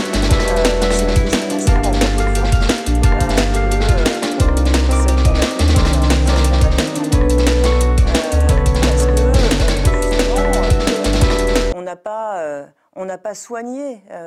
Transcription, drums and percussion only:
0.05 closed hi-hat soft
0.13 snare loud
0.13 closed hi-hat medium
0.22 snare loud
0.22 closed hi-hat soft
0.22 closed hi-hat medium
0.31 kick loud
0.31 snare loud
0.31 closed hi-hat medium
0.39 cross-stick medium
0.39 snare loud
0.39 closed hi-hat medium
0.48 closed hi-hat medium
0.56 snare medium
0.56 closed hi-hat soft
0.65 snare loud
0.65 closed hi-hat medium
0.81 snare medium
0.81 closed hi-hat medium
0.90 cross-stick soft
0.90 snare loud
0.90 closed hi-hat medium
0.99 closed hi-hat medium
1.08 snare medium
1.16 kick loud
1.16 closed hi-hat medium
1.25 snare soft
1.33 snare loud
1.33 closed hi-hat medium
1.42 closed hi-hat soft
1.50 closed hi-hat medium
1.59 closed hi-hat soft
1.67 kick loud
1.67 closed hi-hat medium
1.67 closed hi-hat loud
1.76 cross-stick medium
1.83 closed hi-hat medium
1.93 snare medium
1.93 closed hi-hat soft
2.01 snare loud
2.01 closed hi-hat medium
2.09 snare soft
2.18 closed hi-hat medium
2.27 cross-stick soft
2.35 closed hi-hat medium
2.44 snare soft
2.52 kick loud
2.52 closed hi-hat medium
2.61 snare medium
2.69 snare loud
2.69 closed hi-hat medium
2.78 closed hi-hat soft
2.86 closed hi-hat medium
2.95 closed hi-hat soft
3.03 kick loud
3.03 closed hi-hat medium
3.12 cross-stick medium
3.20 kick medium
3.20 closed hi-hat medium
3.29 snare medium
3.29 closed hi-hat soft
3.37 snare loud
3.37 closed hi-hat medium
3.54 closed hi-hat medium
3.71 closed hi-hat medium
3.80 snare medium
3.89 kick loud
3.89 closed hi-hat medium
3.97 snare soft
4.05 snare loud
4.05 closed hi-hat medium
4.14 closed hi-hat soft
4.22 cross-stick medium
4.22 snare loud
4.22 closed hi-hat medium
4.32 closed hi-hat soft
4.40 kick loud
4.40 closed hi-hat medium
4.40 closed hi-hat loud
4.48 cross-stick medium
4.57 closed hi-hat medium
4.65 snare medium
4.65 closed hi-hat soft
4.74 snare loud
4.74 closed hi-hat medium
4.82 snare soft
4.91 closed hi-hat medium
5.00 cross-stick soft
5.08 closed hi-hat medium
5.16 snare soft
5.25 kick loud
5.25 closed hi-hat medium
5.34 snare medium
5.42 snare loud
5.42 closed hi-hat medium
5.51 closed hi-hat soft
5.59 snare loud
5.59 closed hi-hat medium
5.68 snare loud
5.68 closed hi-hat soft
5.68 closed hi-hat medium
5.76 kick loud
5.76 snare loud
5.76 closed hi-hat medium
5.85 cross-stick medium
5.85 snare loud
5.85 closed hi-hat medium
5.93 closed hi-hat medium
6.02 snare medium
6.02 closed hi-hat soft
6.10 snare loud
6.10 closed hi-hat medium
6.27 snare loud
6.27 closed hi-hat medium
6.36 cross-stick soft
6.36 snare loud
6.36 closed hi-hat medium
6.44 closed hi-hat medium
6.52 snare medium
6.61 kick loud
6.61 closed hi-hat medium
6.71 snare soft
6.78 snare loud
6.78 closed hi-hat medium
6.87 closed hi-hat soft
6.96 closed hi-hat medium
7.04 closed hi-hat soft
7.12 kick loud
7.12 closed hi-hat medium
7.12 closed hi-hat loud
7.21 cross-stick medium
7.30 closed hi-hat medium
7.38 snare medium
7.38 closed hi-hat soft
7.47 snare loud
7.47 closed hi-hat loud
7.47 closed hi-hat medium
7.55 snare soft
7.64 snare loud
7.64 closed hi-hat medium
7.72 cross-stick soft
7.72 snare soft
7.81 closed hi-hat medium
7.98 kick loud
7.98 closed hi-hat medium
8.06 snare soft
8.14 snare loud
8.14 closed hi-hat medium
8.23 closed hi-hat soft
8.32 closed hi-hat medium
8.40 closed hi-hat soft
8.49 kick loud
8.49 closed hi-hat medium
8.57 cross-stick medium
8.66 kick medium
8.66 closed hi-hat medium
8.75 snare medium
8.75 closed hi-hat soft
8.82 snare loud
8.82 closed hi-hat medium
8.82 closed hi-hat loud
8.92 closed hi-hat soft
9.00 closed hi-hat medium
9.09 cross-stick soft
9.17 closed hi-hat medium
9.17 closed hi-hat loud
9.34 kick loud
9.34 snare medium
9.34 closed hi-hat medium
9.38 snare medium
9.38 closed hi-hat medium
9.43 snare loud
9.43 closed hi-hat medium
9.51 snare loud
9.51 closed hi-hat medium
9.60 kick medium
9.60 snare loud
9.60 closed hi-hat medium
9.60 closed hi-hat soft
9.68 cross-stick medium
9.68 snare loud
9.68 closed hi-hat medium
9.77 snare soft
9.77 closed hi-hat soft
9.85 kick loud
9.85 closed hi-hat loud
9.85 closed hi-hat medium
9.94 cross-stick medium
10.02 closed hi-hat medium
10.11 snare medium
10.11 closed hi-hat soft
10.19 snare loud
10.19 closed hi-hat loud
10.19 closed hi-hat medium
10.28 snare soft
10.36 closed hi-hat medium
10.45 cross-stick soft
10.53 closed hi-hat loud
10.53 closed hi-hat medium
10.62 snare soft
10.70 kick loud
10.70 closed hi-hat medium
10.79 snare medium
10.87 snare loud
10.87 closed hi-hat medium
10.95 closed hi-hat soft
11.04 snare loud
11.04 closed hi-hat medium
11.13 snare loud
11.13 closed hi-hat soft
11.13 closed hi-hat medium
11.21 kick loud
11.21 snare loud
11.21 closed hi-hat medium
11.30 cross-stick medium
11.30 snare loud
11.30 closed hi-hat medium
11.39 closed hi-hat medium
11.47 snare medium
11.47 closed hi-hat soft
11.56 snare loud
11.56 closed hi-hat medium

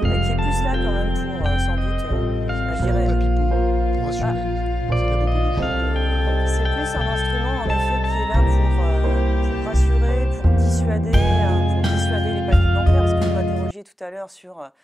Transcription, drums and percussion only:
11.13 kick medium
11.13 crash medium
11.48 closed hi-hat soft
11.83 snare medium
11.83 closed hi-hat medium
12.18 closed hi-hat soft
12.52 kick medium
12.52 closed hi-hat medium
12.86 closed hi-hat soft
13.21 snare medium
13.21 closed hi-hat medium
13.56 closed hi-hat soft

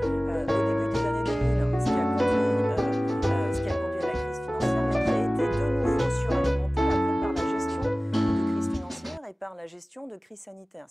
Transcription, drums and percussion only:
0.02 brush sweep soft
0.02 kick soft
0.02 snare soft
0.48 kick soft
0.48 snare soft
0.94 kick soft
0.94 snare medium
0.94 hi-hat pedal medium
1.25 snare medium
1.25 ride medium
1.40 brush sweep medium
1.85 kick soft
1.85 snare medium
1.85 hi-hat pedal medium
2.17 snare soft
2.30 kick soft
2.30 snare soft
2.77 brush sweep soft
2.77 kick soft
2.77 snare soft
2.92 snare soft
3.07 snare soft
3.22 kick soft
3.22 snare medium
3.22 hi-hat pedal medium
3.54 kick medium
3.54 snare soft
3.68 kick soft
3.68 snare soft
4.00 snare soft
4.14 brush sweep soft
4.14 kick soft
4.14 snare soft
4.60 kick soft
4.60 snare medium
4.60 hi-hat pedal medium
4.91 snare soft
5.06 kick soft
5.06 snare soft
5.52 brush sweep soft
5.52 kick soft
5.52 snare soft
5.83 kick soft
5.98 kick soft
5.98 snare medium
5.98 hi-hat pedal medium
6.29 snare soft
6.44 kick soft
6.44 snare medium
6.44 hi-hat pedal medium
6.76 snare soft
6.90 brush sweep soft
6.90 kick soft
6.90 snare soft
7.22 kick soft
7.36 kick soft
7.36 snare medium
7.36 hi-hat pedal medium
7.68 snare soft
7.82 kick soft
7.82 snare soft
8.13 snare medium
8.13 ride medium
8.27 brush sweep soft
8.74 hi-hat pedal soft
8.90 snare medium
9.04 snare medium

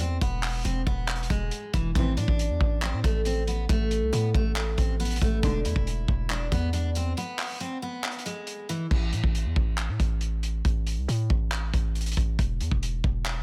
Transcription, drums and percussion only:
0.21 kick loud
0.21 closed hi-hat medium
0.43 clap loud
0.43 open hi-hat medium
0.65 closed hi-hat medium
0.87 kick loud
1.08 clap loud
1.08 closed hi-hat soft
1.16 closed hi-hat medium
1.23 closed hi-hat medium
1.30 kick loud
1.30 closed hi-hat medium
1.51 closed hi-hat medium
1.74 kick medium
1.74 closed hi-hat medium
1.95 kick loud
1.95 closed hi-hat medium
2.17 closed hi-hat medium
2.28 kick medium
2.39 closed hi-hat medium
2.61 kick loud
2.82 clap loud
2.82 closed hi-hat medium
3.04 kick loud
3.04 closed hi-hat medium
3.25 closed hi-hat medium
3.47 closed hi-hat medium
3.69 kick loud
3.69 closed hi-hat medium
3.91 closed hi-hat medium
4.13 closed hi-hat medium
4.34 kick loud
4.56 clap loud
4.56 closed hi-hat medium
4.78 kick loud
4.78 closed hi-hat medium
5.00 closed hi-hat medium
5.05 closed hi-hat medium
5.11 closed hi-hat medium
5.16 closed hi-hat medium
5.21 kick medium
5.21 closed hi-hat medium
5.43 kick loud
5.43 closed hi-hat medium
5.65 closed hi-hat medium
5.76 kick medium
5.87 closed hi-hat medium
6.08 kick loud
6.30 clap loud
6.30 closed hi-hat medium
6.52 kick loud
6.52 closed hi-hat medium
6.73 closed hi-hat medium
6.95 closed hi-hat medium
7.17 closed hi-hat medium
7.39 clap loud
7.39 open hi-hat medium
7.61 closed hi-hat medium
8.04 clap loud
8.04 closed hi-hat soft
8.11 closed hi-hat medium
8.19 closed hi-hat medium
8.26 closed hi-hat medium
8.47 closed hi-hat medium
8.69 closed hi-hat medium
8.91 kick loud
8.91 crash medium
9.13 closed hi-hat medium
9.24 kick medium
9.35 closed hi-hat medium
9.56 kick loud
9.78 clap loud
9.78 closed hi-hat medium
10.00 kick medium
10.00 closed hi-hat medium
10.21 closed hi-hat medium
10.43 closed hi-hat medium
10.65 kick loud
10.65 closed hi-hat medium
10.87 closed hi-hat medium
11.09 closed hi-hat medium
11.30 kick loud
11.52 clap loud
11.52 closed hi-hat medium
11.74 kick medium
11.74 closed hi-hat medium
11.95 closed hi-hat soft
12.01 closed hi-hat medium
12.06 closed hi-hat medium
12.12 closed hi-hat medium
12.17 kick medium
12.17 closed hi-hat medium
12.39 kick loud
12.39 closed hi-hat medium
12.61 closed hi-hat medium
12.71 kick medium
12.83 closed hi-hat medium
13.04 kick loud
13.26 clap loud
13.26 closed hi-hat medium

